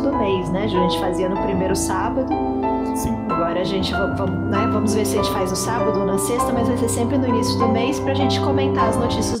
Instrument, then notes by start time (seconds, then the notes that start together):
grand piano
Already playing: A1 E2 C3 E3 A3 C4 E4 C5 D5 A5 C6 D6
0.00 A4
0.12 G#1 B4 G#5 B5
0.31 G#2
0.46 E3
0.62 G#2
0.74 B3 B4 G#5 B5
0.92 E4
1.08 B3
1.22 E4
1.36 A1 A4 E5 A5
1.54 E2
1.70 E3
1.86 A3
2.01 C4
2.18 E4
2.31 C4 G4 G5
2.49 A3
2.63 C4 A4 E5 A5
2.81 A3
2.99 C4
3.16 A3
3.30 E4 E5 C6 E6
3.48 A3
3.64 E3
3.80 E2
3.93 C2 F5 F6
4.11 G2
4.25 E3
4.42 G3
4.55 C4 E5 C6 E6
4.72 E4
4.89 G4
5.04 C5
5.17 B1 D5 B5 D6
5.35 B2
5.50 G3
5.66 B2
5.78 D4 D5 B5 D6
5.95 G4
6.11 D4
6.26 G4
6.38 C2 C5 G5 C6
6.56 G2
6.86 C4
7.01 E4
7.16 C4
7.29 G3 B4 B5
7.46 G2
7.60 G3 C5 G5 C6
7.78 G2
7.93 G3
8.07 G2
8.20 C4 G4 E5 G5
8.36 G3
8.51 G2
8.66 G3
8.79 A1 C5 A5 C6
8.97 E2
9.12 G3
9.28 C4